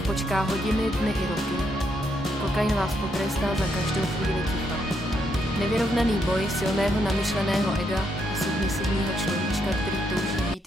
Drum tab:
CC |--------|--------|xxxxxxxx|xxxxxxxx|
HH |xxxxxxxx|xxxxxxxx|--------|--------|
SD |--o---o-|--o---o-|--o---o-|--o---o-|
BD |o--ooo-o|o--ooo-o|o--oo--o|o--oo--o|

CC |xxxxxxxx|xxxxxxxx|
HH |--------|--------|
SD |--o---o-|--o---o-|
BD |o--oo--o|o--oo--o|